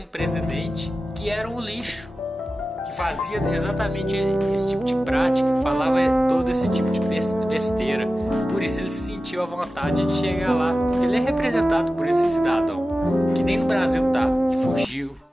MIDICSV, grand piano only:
0, 0, Header, 1, 2, 480
1, 0, Start_track
1, 0, Key_signature, 0, "major"
1, 0, Tempo, 808625
1, 110, Time_signature, 4, 2, 24, 8
1, 4430, Tempo, 798935
1, 8866, End_track
2, 0, Start_track
2, 0, Title_t, "Grand piano"
2, 0, Program_c, 0, 0
2, 106, Note_on_c, 0, 38, 39
2, 112, Note_on_c, 0, 53, 37
2, 113, Note_on_c, 0, 45, 39
2, 117, Note_on_c, 0, 52, 39
2, 121, Note_on_c, 0, 72, 44
2, 231, Control_c, 0, 64, 127
2, 1297, Note_on_c, 0, 74, 35
2, 1420, Note_on_c, 0, 76, 36
2, 1444, Note_off_c, 0, 74, 0
2, 1537, Note_on_c, 0, 77, 40
2, 1586, Note_off_c, 0, 76, 0
2, 1650, Note_on_c, 0, 79, 40
2, 1768, Note_off_c, 0, 77, 0
2, 1773, Note_on_c, 0, 81, 41
2, 1864, Note_off_c, 0, 79, 0
2, 1892, Note_on_c, 0, 84, 41
2, 1923, Note_off_c, 0, 81, 0
2, 1984, Note_on_c, 0, 36, 37
2, 1999, Note_on_c, 0, 48, 34
2, 2008, Note_off_c, 0, 52, 0
2, 2017, Note_on_c, 0, 52, 37
2, 2018, Note_off_c, 0, 38, 0
2, 2022, Note_off_c, 0, 45, 0
2, 2022, Note_off_c, 0, 53, 0
2, 2026, Note_off_c, 0, 72, 0
2, 2028, Control_c, 0, 64, 0
2, 2033, Note_on_c, 0, 62, 35
2, 2050, Note_on_c, 0, 71, 50
2, 2065, Note_off_c, 0, 84, 0
2, 2149, Control_c, 0, 64, 127
2, 3923, Note_on_c, 0, 42, 45
2, 3933, Note_off_c, 0, 36, 0
2, 3938, Note_on_c, 0, 54, 43
2, 3941, Note_off_c, 0, 48, 0
2, 3950, Note_off_c, 0, 52, 0
2, 3956, Note_on_c, 0, 57, 41
2, 3958, Note_off_c, 0, 62, 0
2, 3959, Control_c, 0, 64, 0
2, 3966, Note_off_c, 0, 71, 0
2, 3971, Note_on_c, 0, 60, 45
2, 3990, Note_on_c, 0, 64, 50
2, 4051, Control_c, 0, 64, 127
2, 4434, Note_on_c, 0, 69, 36
2, 4681, Note_on_c, 0, 66, 34
2, 4815, Note_off_c, 0, 69, 0
2, 4900, Note_off_c, 0, 42, 0
2, 4907, Note_off_c, 0, 54, 0
2, 4912, Note_on_c, 0, 47, 46
2, 4914, Note_off_c, 0, 57, 0
2, 4916, Note_on_c, 0, 54, 37
2, 4923, Control_c, 0, 64, 0
2, 4923, Note_on_c, 0, 57, 42
2, 4924, Note_off_c, 0, 60, 0
2, 4933, Note_off_c, 0, 64, 0
2, 4933, Note_on_c, 0, 61, 43
2, 4939, Note_on_c, 0, 63, 47
2, 5014, Note_off_c, 0, 66, 0
2, 5031, Control_c, 0, 64, 127
2, 5848, Note_on_c, 0, 40, 47
2, 5863, Note_on_c, 0, 50, 43
2, 5873, Note_off_c, 0, 47, 0
2, 5876, Note_off_c, 0, 54, 0
2, 5878, Note_on_c, 0, 55, 42
2, 5879, Note_off_c, 0, 57, 0
2, 5881, Control_c, 0, 64, 0
2, 5884, Note_off_c, 0, 61, 0
2, 5887, Note_off_c, 0, 63, 0
2, 5899, Note_on_c, 0, 59, 42
2, 5914, Note_on_c, 0, 62, 47
2, 5989, Control_c, 0, 64, 127
2, 7769, Note_on_c, 0, 41, 41
2, 7776, Note_off_c, 0, 40, 0
2, 7781, Note_on_c, 0, 53, 38
2, 7784, Note_off_c, 0, 50, 0
2, 7788, Note_off_c, 0, 55, 0
2, 7797, Note_on_c, 0, 55, 40
2, 7798, Control_c, 0, 64, 0
2, 7801, Note_off_c, 0, 59, 0
2, 7809, Note_off_c, 0, 62, 0
2, 7817, Note_on_c, 0, 56, 41
2, 7830, Note_on_c, 0, 63, 46
2, 7909, Control_c, 0, 64, 127
2, 8734, Note_on_c, 0, 46, 41
2, 8740, Note_off_c, 0, 53, 0
2, 8741, Note_off_c, 0, 41, 0
2, 8749, Note_on_c, 0, 53, 37
2, 8753, Note_off_c, 0, 56, 0
2, 8755, Note_off_c, 0, 55, 0
2, 8759, Control_c, 0, 64, 0
2, 8762, Note_on_c, 0, 56, 36
2, 8772, Note_off_c, 0, 63, 0
2, 8777, Note_on_c, 0, 60, 35
2, 8796, Note_on_c, 0, 62, 42
2, 8860, Control_c, 0, 64, 127
2, 8866, Note_off_c, 0, 46, 0
2, 8866, Note_off_c, 0, 53, 0
2, 8866, Note_off_c, 0, 56, 0
2, 8866, Note_off_c, 0, 60, 0
2, 8866, Note_off_c, 0, 62, 0
2, 8866, End_track
0, 0, End_of_file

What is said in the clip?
um presidente que era um lixo que fazia exatamente esse tipo de prática, falava todo esse tipo de besteira. Por isso ele sentiu a vontade de chegar lá, porque ele é representado por esse cidadão, que nem no Brasil tá, que fugiu,